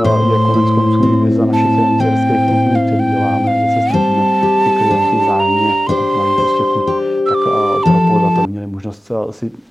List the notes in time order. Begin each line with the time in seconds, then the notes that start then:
Already playing: D4 F4
0.04 A2 C5 C6
0.54 E4
1.03 C4
1.53 A5
2.00 C4 E4 C5 G5
2.48 C5
2.75 F5
3.00 G5
3.47 F5
3.94 G3 C5 A5
4.43 G4
4.91 D4
5.40 A#5
5.87 D4 G4 C6
5.91 C5
6.38 C5
6.87 G4
7.26 E6
7.34 D6
7.83 F3 A4 A5
8.36 G4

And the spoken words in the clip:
je konec konců i vize našich rentierských klubů, který děláme, kde se snažíme ty klienty vzájemně, pokud mají prostě chuť, tak propojovat, aby měli možnost si